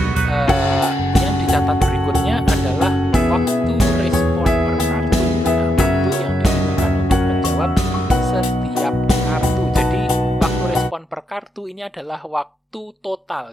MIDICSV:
0, 0, Header, 1, 5, 480
1, 0, Start_track
1, 0, Tempo, 662252
1, 357, Time_signature, 4, 2, 24, 8
1, 7910, End_track
2, 0, Start_track
2, 0, Title_t, "Grand piano"
2, 0, Program_c, 0, 0
2, 0, Control_c, 0, 64, 127
2, 0, Note_on_c, 0, 51, 44
2, 0, Note_on_c, 0, 54, 41
2, 0, Note_on_c, 0, 59, 46
2, 345, Note_on_c, 0, 61, 105
2, 350, Note_on_c, 0, 66, 86
2, 352, Note_on_c, 0, 49, 60
2, 355, Note_on_c, 0, 69, 84
2, 359, Note_on_c, 0, 78, 113
2, 367, Control_c, 0, 64, 0
2, 370, Note_off_c, 0, 51, 0
2, 373, Note_off_c, 0, 54, 0
2, 374, Note_off_c, 0, 59, 0
2, 502, Control_c, 0, 64, 127
2, 564, Note_off_c, 0, 61, 0
2, 567, Note_off_c, 0, 66, 0
2, 569, Note_off_c, 0, 69, 0
2, 571, Note_off_c, 0, 78, 0
2, 585, Note_on_c, 0, 61, 70
2, 590, Note_on_c, 0, 66, 58
2, 596, Note_on_c, 0, 69, 60
2, 599, Note_on_c, 0, 80, 69
2, 804, Note_off_c, 0, 61, 0
2, 806, Note_off_c, 0, 66, 0
2, 809, Note_off_c, 0, 69, 0
2, 811, Note_off_c, 0, 80, 0
2, 823, Note_on_c, 0, 61, 69
2, 828, Note_on_c, 0, 66, 61
2, 833, Note_on_c, 0, 69, 59
2, 837, Note_on_c, 0, 78, 77
2, 1043, Note_off_c, 0, 61, 0
2, 1045, Note_off_c, 0, 49, 0
2, 1045, Note_off_c, 0, 66, 0
2, 1048, Note_off_c, 0, 69, 0
2, 1050, Note_off_c, 0, 78, 0
2, 1064, Note_on_c, 0, 61, 75
2, 1069, Note_on_c, 0, 66, 71
2, 1074, Note_on_c, 0, 69, 66
2, 1078, Note_on_c, 0, 78, 79
2, 1283, Note_off_c, 0, 61, 0
2, 1286, Note_off_c, 0, 66, 0
2, 1288, Note_off_c, 0, 69, 0
2, 1290, Note_off_c, 0, 78, 0
2, 1306, Note_on_c, 0, 61, 81
2, 1310, Note_on_c, 0, 66, 81
2, 1312, Note_on_c, 0, 69, 80
2, 1318, Note_on_c, 0, 78, 101
2, 1524, Note_off_c, 0, 61, 0
2, 1526, Note_off_c, 0, 66, 0
2, 1527, Note_off_c, 0, 69, 0
2, 1530, Note_off_c, 0, 78, 0
2, 1543, Note_on_c, 0, 61, 70
2, 1550, Note_on_c, 0, 66, 68
2, 1554, Note_on_c, 0, 69, 68
2, 1557, Note_on_c, 0, 78, 82
2, 1763, Note_off_c, 0, 61, 0
2, 1766, Note_off_c, 0, 66, 0
2, 1768, Note_off_c, 0, 69, 0
2, 1770, Note_off_c, 0, 78, 0
2, 1784, Note_on_c, 0, 61, 67
2, 1789, Note_on_c, 0, 66, 62
2, 1793, Note_on_c, 0, 69, 57
2, 1796, Note_on_c, 0, 78, 71
2, 2003, Note_off_c, 0, 61, 0
2, 2006, Note_off_c, 0, 66, 0
2, 2008, Note_off_c, 0, 69, 0
2, 2009, Note_off_c, 0, 78, 0
2, 2027, Note_on_c, 0, 61, 86
2, 2032, Note_on_c, 0, 66, 74
2, 2036, Note_on_c, 0, 69, 69
2, 2041, Note_on_c, 0, 78, 87
2, 2245, Note_off_c, 0, 61, 0
2, 2247, Note_off_c, 0, 66, 0
2, 2249, Note_off_c, 0, 69, 0
2, 2252, Note_off_c, 0, 78, 0
2, 2266, Note_on_c, 0, 59, 95
2, 2271, Note_on_c, 0, 47, 70
2, 2272, Note_on_c, 0, 64, 92
2, 2275, Note_on_c, 0, 68, 97
2, 2281, Note_on_c, 0, 76, 110
2, 2285, Control_c, 0, 64, 0
2, 2400, Control_c, 0, 64, 127
2, 2484, Note_off_c, 0, 59, 0
2, 2487, Note_off_c, 0, 64, 0
2, 2489, Note_off_c, 0, 68, 0
2, 2491, Note_off_c, 0, 76, 0
2, 2504, Note_on_c, 0, 59, 63
2, 2508, Note_on_c, 0, 64, 59
2, 2514, Note_on_c, 0, 68, 67
2, 2518, Note_on_c, 0, 76, 65
2, 2723, Note_off_c, 0, 59, 0
2, 2725, Note_off_c, 0, 64, 0
2, 2728, Note_off_c, 0, 68, 0
2, 2730, Note_off_c, 0, 76, 0
2, 2748, Note_on_c, 0, 59, 62
2, 2753, Note_on_c, 0, 64, 58
2, 2757, Note_on_c, 0, 68, 59
2, 2761, Note_on_c, 0, 73, 76
2, 2964, Note_off_c, 0, 47, 0
2, 2965, Note_off_c, 0, 59, 0
2, 2967, Note_off_c, 0, 64, 0
2, 2970, Note_off_c, 0, 68, 0
2, 2972, Note_off_c, 0, 73, 0
2, 2983, Note_on_c, 0, 59, 72
2, 2986, Note_on_c, 0, 64, 62
2, 2992, Note_on_c, 0, 68, 67
2, 2997, Note_on_c, 0, 73, 85
2, 3202, Note_off_c, 0, 59, 0
2, 3204, Note_off_c, 0, 64, 0
2, 3207, Note_off_c, 0, 68, 0
2, 3209, Note_off_c, 0, 73, 0
2, 3222, Note_on_c, 0, 59, 86
2, 3226, Note_on_c, 0, 64, 88
2, 3231, Note_on_c, 0, 68, 91
2, 3235, Note_on_c, 0, 76, 110
2, 3442, Note_off_c, 0, 59, 0
2, 3444, Note_off_c, 0, 64, 0
2, 3447, Note_off_c, 0, 68, 0
2, 3449, Note_off_c, 0, 76, 0
2, 3463, Note_on_c, 0, 59, 79
2, 3466, Note_on_c, 0, 64, 66
2, 3471, Note_on_c, 0, 68, 65
2, 3476, Note_on_c, 0, 76, 83
2, 3682, Note_off_c, 0, 59, 0
2, 3684, Note_off_c, 0, 64, 0
2, 3687, Note_off_c, 0, 68, 0
2, 3689, Note_off_c, 0, 76, 0
2, 3701, Note_on_c, 0, 59, 68
2, 3706, Note_on_c, 0, 64, 66
2, 3711, Note_on_c, 0, 68, 60
2, 3716, Note_on_c, 0, 76, 76
2, 3921, Note_off_c, 0, 59, 0
2, 3924, Note_off_c, 0, 64, 0
2, 3927, Note_off_c, 0, 68, 0
2, 3929, Note_off_c, 0, 76, 0
2, 3945, Note_on_c, 0, 59, 84
2, 3951, Note_on_c, 0, 64, 71
2, 3955, Note_on_c, 0, 68, 74
2, 3960, Note_on_c, 0, 76, 86
2, 4164, Note_off_c, 0, 59, 0
2, 4166, Note_off_c, 0, 64, 0
2, 4169, Note_off_c, 0, 68, 0
2, 4171, Note_off_c, 0, 76, 0
2, 4187, Note_on_c, 0, 61, 104
2, 4192, Note_on_c, 0, 66, 88
2, 4194, Note_on_c, 0, 49, 68
2, 4197, Note_on_c, 0, 70, 88
2, 4202, Note_on_c, 0, 76, 116
2, 4206, Control_c, 0, 64, 0
2, 4348, Control_c, 0, 64, 127
2, 4404, Note_off_c, 0, 61, 0
2, 4407, Note_off_c, 0, 66, 0
2, 4409, Note_off_c, 0, 70, 0
2, 4412, Note_off_c, 0, 76, 0
2, 4423, Note_on_c, 0, 61, 73
2, 4428, Note_on_c, 0, 66, 59
2, 4431, Note_on_c, 0, 70, 56
2, 4438, Note_on_c, 0, 73, 80
2, 4642, Note_off_c, 0, 61, 0
2, 4645, Note_off_c, 0, 66, 0
2, 4646, Note_off_c, 0, 70, 0
2, 4650, Note_off_c, 0, 73, 0
2, 4668, Note_on_c, 0, 61, 73
2, 4674, Note_on_c, 0, 66, 68
2, 4678, Note_on_c, 0, 70, 65
2, 4681, Note_on_c, 0, 75, 77
2, 4885, Note_off_c, 0, 49, 0
2, 4885, Note_off_c, 0, 61, 0
2, 4888, Note_off_c, 0, 66, 0
2, 4890, Note_off_c, 0, 70, 0
2, 4891, Note_off_c, 0, 75, 0
2, 4906, Note_on_c, 0, 61, 74
2, 4912, Note_on_c, 0, 66, 69
2, 4915, Note_on_c, 0, 70, 67
2, 4919, Note_on_c, 0, 76, 75
2, 5124, Note_off_c, 0, 61, 0
2, 5127, Note_off_c, 0, 66, 0
2, 5128, Note_off_c, 0, 70, 0
2, 5130, Note_off_c, 0, 76, 0
2, 5144, Note_on_c, 0, 61, 88
2, 5149, Note_on_c, 0, 66, 77
2, 5154, Note_on_c, 0, 70, 78
2, 5158, Note_on_c, 0, 78, 97
2, 5362, Note_off_c, 0, 61, 0
2, 5365, Note_off_c, 0, 66, 0
2, 5368, Note_off_c, 0, 70, 0
2, 5370, Note_off_c, 0, 78, 0
2, 5392, Note_on_c, 0, 85, 58
2, 5507, Note_off_c, 0, 85, 0
2, 5516, Note_on_c, 0, 88, 62
2, 5630, Note_off_c, 0, 88, 0
2, 5634, Note_on_c, 0, 87, 51
2, 5748, Note_off_c, 0, 87, 0
2, 5755, Note_on_c, 0, 85, 53
2, 5868, Note_on_c, 0, 63, 82
2, 5873, Note_on_c, 0, 66, 78
2, 5874, Note_on_c, 0, 47, 63
2, 5875, Note_on_c, 0, 54, 67
2, 5876, Note_on_c, 0, 71, 75
2, 5879, Note_on_c, 0, 78, 88
2, 5885, Control_c, 0, 64, 0
2, 5983, Note_off_c, 0, 85, 0
2, 6001, Control_c, 0, 64, 127
2, 6297, Note_off_c, 0, 63, 0
2, 6300, Note_off_c, 0, 66, 0
2, 6301, Note_off_c, 0, 71, 0
2, 6303, Note_off_c, 0, 78, 0
2, 6342, Note_on_c, 0, 63, 69
2, 6346, Note_on_c, 0, 66, 67
2, 6351, Note_on_c, 0, 71, 67
2, 6356, Note_on_c, 0, 78, 66
2, 6561, Note_off_c, 0, 63, 0
2, 6563, Note_off_c, 0, 66, 0
2, 6565, Note_off_c, 0, 47, 0
2, 6565, Note_off_c, 0, 54, 0
2, 6566, Note_off_c, 0, 71, 0
2, 6568, Note_off_c, 0, 78, 0
2, 6583, Note_on_c, 0, 63, 73
2, 6588, Note_on_c, 0, 66, 63
2, 6592, Note_on_c, 0, 71, 69
2, 6595, Note_on_c, 0, 78, 79
2, 6801, Note_off_c, 0, 63, 0
2, 6804, Note_off_c, 0, 66, 0
2, 6806, Note_off_c, 0, 71, 0
2, 6808, Note_off_c, 0, 78, 0
2, 6822, Note_on_c, 0, 63, 74
2, 6828, Note_on_c, 0, 66, 62
2, 6832, Note_on_c, 0, 71, 69
2, 6837, Note_on_c, 0, 78, 80
2, 7041, Note_off_c, 0, 63, 0
2, 7044, Note_off_c, 0, 66, 0
2, 7046, Note_off_c, 0, 71, 0
2, 7048, Note_off_c, 0, 78, 0
2, 7067, Note_on_c, 0, 63, 90
2, 7071, Note_on_c, 0, 66, 82
2, 7074, Note_on_c, 0, 71, 81
2, 7080, Note_on_c, 0, 81, 94
2, 7284, Note_off_c, 0, 63, 0
2, 7285, Note_off_c, 0, 66, 0
2, 7287, Note_off_c, 0, 71, 0
2, 7290, Note_off_c, 0, 81, 0
2, 7307, Note_on_c, 0, 63, 74
2, 7311, Note_on_c, 0, 66, 65
2, 7316, Note_on_c, 0, 71, 69
2, 7319, Note_on_c, 0, 78, 80
2, 7523, Note_off_c, 0, 63, 0
2, 7526, Note_off_c, 0, 66, 0
2, 7528, Note_off_c, 0, 71, 0
2, 7529, Note_off_c, 0, 78, 0
2, 7545, Note_on_c, 0, 63, 70
2, 7552, Note_on_c, 0, 66, 62
2, 7555, Note_on_c, 0, 71, 65
2, 7562, Note_on_c, 0, 78, 81
2, 7762, Note_off_c, 0, 63, 0
2, 7766, Note_off_c, 0, 66, 0
2, 7767, Note_off_c, 0, 71, 0
2, 7771, Note_off_c, 0, 78, 0
2, 7786, Note_on_c, 0, 63, 82
2, 7792, Note_on_c, 0, 66, 75
2, 7797, Note_on_c, 0, 71, 78
2, 7800, Note_on_c, 0, 78, 88
2, 7910, Note_off_c, 0, 63, 0
2, 7910, Note_off_c, 0, 66, 0
2, 7910, Note_off_c, 0, 71, 0
2, 7910, Note_off_c, 0, 78, 0
2, 7910, End_track
3, 0, Start_track
3, 0, Title_t, "Clean electric guitar"
3, 0, Program_c, 1, 27
3, 0, Note_on_c, 1, 54, 54
3, 0, Note_on_c, 1, 59, 62
3, 0, Note_on_c, 1, 63, 60
3, 0, Note_on_c, 1, 66, 68
3, 104, Note_off_c, 1, 66, 0
3, 112, Note_off_c, 1, 63, 0
3, 112, Note_on_c, 1, 66, 50
3, 114, Note_off_c, 1, 54, 0
3, 117, Note_off_c, 1, 59, 0
3, 121, Note_on_c, 1, 63, 43
3, 126, Note_on_c, 1, 59, 38
3, 354, Note_off_c, 1, 66, 0
3, 359, Note_off_c, 1, 63, 0
3, 361, Note_off_c, 1, 59, 0
3, 7910, End_track
4, 0, Start_track
4, 0, Title_t, "Picked electric bass"
4, 0, Program_c, 2, 34
4, 0, Note_on_c, 2, 35, 86
4, 74, Note_off_c, 2, 35, 0
4, 120, Note_on_c, 2, 35, 95
4, 315, Note_off_c, 2, 35, 0
4, 357, Note_on_c, 2, 30, 82
4, 554, Note_off_c, 2, 30, 0
4, 720, Note_on_c, 2, 30, 77
4, 817, Note_off_c, 2, 30, 0
4, 835, Note_on_c, 2, 30, 85
4, 1032, Note_off_c, 2, 30, 0
4, 1078, Note_on_c, 2, 30, 75
4, 1274, Note_off_c, 2, 30, 0
4, 1317, Note_on_c, 2, 30, 84
4, 1513, Note_off_c, 2, 30, 0
4, 1557, Note_on_c, 2, 28, 81
4, 1754, Note_off_c, 2, 28, 0
4, 1797, Note_on_c, 2, 30, 71
4, 1994, Note_off_c, 2, 30, 0
4, 2037, Note_on_c, 2, 30, 93
4, 2233, Note_off_c, 2, 30, 0
4, 2277, Note_on_c, 2, 40, 88
4, 2473, Note_off_c, 2, 40, 0
4, 2637, Note_on_c, 2, 40, 86
4, 2735, Note_off_c, 2, 40, 0
4, 2754, Note_on_c, 2, 40, 81
4, 2951, Note_off_c, 2, 40, 0
4, 2996, Note_on_c, 2, 40, 88
4, 3193, Note_off_c, 2, 40, 0
4, 3236, Note_on_c, 2, 40, 71
4, 3432, Note_off_c, 2, 40, 0
4, 3475, Note_on_c, 2, 39, 86
4, 3672, Note_off_c, 2, 39, 0
4, 3715, Note_on_c, 2, 40, 72
4, 3912, Note_off_c, 2, 40, 0
4, 3957, Note_on_c, 2, 40, 89
4, 4153, Note_off_c, 2, 40, 0
4, 4195, Note_on_c, 2, 42, 90
4, 4392, Note_off_c, 2, 42, 0
4, 4556, Note_on_c, 2, 42, 79
4, 4654, Note_off_c, 2, 42, 0
4, 4674, Note_on_c, 2, 42, 92
4, 4871, Note_off_c, 2, 42, 0
4, 4915, Note_on_c, 2, 42, 94
4, 5112, Note_off_c, 2, 42, 0
4, 5153, Note_on_c, 2, 42, 86
4, 5351, Note_off_c, 2, 42, 0
4, 5393, Note_on_c, 2, 40, 89
4, 5590, Note_off_c, 2, 40, 0
4, 5634, Note_on_c, 2, 42, 76
4, 5831, Note_off_c, 2, 42, 0
4, 5872, Note_on_c, 2, 35, 84
4, 6267, Note_off_c, 2, 35, 0
4, 6475, Note_on_c, 2, 35, 71
4, 6573, Note_off_c, 2, 35, 0
4, 6592, Note_on_c, 2, 35, 90
4, 6790, Note_off_c, 2, 35, 0
4, 6833, Note_on_c, 2, 35, 83
4, 7030, Note_off_c, 2, 35, 0
4, 7073, Note_on_c, 2, 35, 85
4, 7270, Note_off_c, 2, 35, 0
4, 7314, Note_on_c, 2, 35, 83
4, 7511, Note_off_c, 2, 35, 0
4, 7553, Note_on_c, 2, 35, 75
4, 7750, Note_off_c, 2, 35, 0
4, 7794, Note_on_c, 2, 35, 82
4, 7910, Note_off_c, 2, 35, 0
4, 7910, End_track
5, 0, Start_track
5, 0, Title_t, "Drums"
5, 118, Note_on_c, 9, 42, 54
5, 118, Note_on_c, 9, 43, 50
5, 190, Note_off_c, 9, 43, 0
5, 191, Note_off_c, 9, 42, 0
5, 356, Note_on_c, 9, 36, 92
5, 356, Note_on_c, 9, 49, 77
5, 428, Note_off_c, 9, 49, 0
5, 429, Note_off_c, 9, 36, 0
5, 595, Note_on_c, 9, 42, 55
5, 668, Note_off_c, 9, 42, 0
5, 835, Note_on_c, 9, 36, 103
5, 837, Note_on_c, 9, 38, 104
5, 837, Note_on_c, 9, 42, 71
5, 908, Note_off_c, 9, 36, 0
5, 909, Note_off_c, 9, 38, 0
5, 909, Note_off_c, 9, 42, 0
5, 1075, Note_on_c, 9, 43, 55
5, 1076, Note_on_c, 9, 42, 73
5, 1147, Note_off_c, 9, 43, 0
5, 1149, Note_off_c, 9, 42, 0
5, 1315, Note_on_c, 9, 42, 65
5, 1316, Note_on_c, 9, 36, 91
5, 1388, Note_off_c, 9, 42, 0
5, 1389, Note_off_c, 9, 36, 0
5, 1555, Note_on_c, 9, 43, 56
5, 1559, Note_on_c, 9, 42, 63
5, 1628, Note_off_c, 9, 43, 0
5, 1631, Note_off_c, 9, 42, 0
5, 1795, Note_on_c, 9, 38, 93
5, 1796, Note_on_c, 9, 36, 86
5, 1799, Note_on_c, 9, 42, 77
5, 1868, Note_off_c, 9, 38, 0
5, 1869, Note_off_c, 9, 36, 0
5, 1872, Note_off_c, 9, 42, 0
5, 2038, Note_on_c, 9, 42, 46
5, 2111, Note_off_c, 9, 42, 0
5, 2276, Note_on_c, 9, 36, 91
5, 2276, Note_on_c, 9, 42, 72
5, 2348, Note_off_c, 9, 36, 0
5, 2348, Note_off_c, 9, 42, 0
5, 2515, Note_on_c, 9, 42, 54
5, 2588, Note_off_c, 9, 42, 0
5, 2754, Note_on_c, 9, 36, 96
5, 2756, Note_on_c, 9, 38, 102
5, 2756, Note_on_c, 9, 42, 85
5, 2827, Note_off_c, 9, 36, 0
5, 2828, Note_off_c, 9, 38, 0
5, 2828, Note_off_c, 9, 42, 0
5, 2995, Note_on_c, 9, 43, 61
5, 2996, Note_on_c, 9, 42, 67
5, 3067, Note_off_c, 9, 43, 0
5, 3069, Note_off_c, 9, 42, 0
5, 3233, Note_on_c, 9, 42, 64
5, 3235, Note_on_c, 9, 36, 93
5, 3306, Note_off_c, 9, 42, 0
5, 3307, Note_off_c, 9, 36, 0
5, 3477, Note_on_c, 9, 42, 64
5, 3550, Note_off_c, 9, 42, 0
5, 3712, Note_on_c, 9, 38, 86
5, 3714, Note_on_c, 9, 36, 95
5, 3716, Note_on_c, 9, 42, 83
5, 3785, Note_off_c, 9, 38, 0
5, 3787, Note_off_c, 9, 36, 0
5, 3788, Note_off_c, 9, 42, 0
5, 3954, Note_on_c, 9, 42, 52
5, 4026, Note_off_c, 9, 42, 0
5, 4192, Note_on_c, 9, 42, 76
5, 4194, Note_on_c, 9, 36, 87
5, 4265, Note_off_c, 9, 42, 0
5, 4266, Note_off_c, 9, 36, 0
5, 4434, Note_on_c, 9, 42, 58
5, 4507, Note_off_c, 9, 42, 0
5, 4673, Note_on_c, 9, 36, 105
5, 4676, Note_on_c, 9, 38, 107
5, 4676, Note_on_c, 9, 42, 74
5, 4745, Note_off_c, 9, 36, 0
5, 4748, Note_off_c, 9, 38, 0
5, 4748, Note_off_c, 9, 42, 0
5, 4915, Note_on_c, 9, 43, 63
5, 4916, Note_on_c, 9, 42, 67
5, 4987, Note_off_c, 9, 43, 0
5, 4988, Note_off_c, 9, 42, 0
5, 5152, Note_on_c, 9, 42, 77
5, 5153, Note_on_c, 9, 36, 92
5, 5225, Note_off_c, 9, 42, 0
5, 5226, Note_off_c, 9, 36, 0
5, 5397, Note_on_c, 9, 42, 65
5, 5469, Note_off_c, 9, 42, 0
5, 5628, Note_on_c, 9, 38, 93
5, 5632, Note_on_c, 9, 36, 94
5, 5632, Note_on_c, 9, 42, 78
5, 5701, Note_off_c, 9, 38, 0
5, 5704, Note_off_c, 9, 36, 0
5, 5705, Note_off_c, 9, 42, 0
5, 5872, Note_on_c, 9, 36, 91
5, 5873, Note_on_c, 9, 42, 54
5, 5945, Note_off_c, 9, 36, 0
5, 5945, Note_off_c, 9, 42, 0
5, 6111, Note_on_c, 9, 42, 77
5, 6184, Note_off_c, 9, 42, 0
5, 6352, Note_on_c, 9, 42, 55
5, 6424, Note_off_c, 9, 42, 0
5, 6592, Note_on_c, 9, 36, 91
5, 6594, Note_on_c, 9, 38, 103
5, 6594, Note_on_c, 9, 42, 84
5, 6664, Note_off_c, 9, 36, 0
5, 6667, Note_off_c, 9, 38, 0
5, 6667, Note_off_c, 9, 42, 0
5, 6833, Note_on_c, 9, 43, 60
5, 6835, Note_on_c, 9, 42, 63
5, 6906, Note_off_c, 9, 43, 0
5, 6907, Note_off_c, 9, 42, 0
5, 7071, Note_on_c, 9, 42, 77
5, 7073, Note_on_c, 9, 36, 88
5, 7144, Note_off_c, 9, 42, 0
5, 7145, Note_off_c, 9, 36, 0
5, 7315, Note_on_c, 9, 42, 65
5, 7387, Note_off_c, 9, 42, 0
5, 7548, Note_on_c, 9, 38, 89
5, 7552, Note_on_c, 9, 36, 85
5, 7552, Note_on_c, 9, 42, 85
5, 7621, Note_off_c, 9, 38, 0
5, 7624, Note_off_c, 9, 36, 0
5, 7624, Note_off_c, 9, 42, 0
5, 7791, Note_on_c, 9, 42, 53
5, 7864, Note_off_c, 9, 42, 0
5, 7910, End_track
0, 0, End_of_file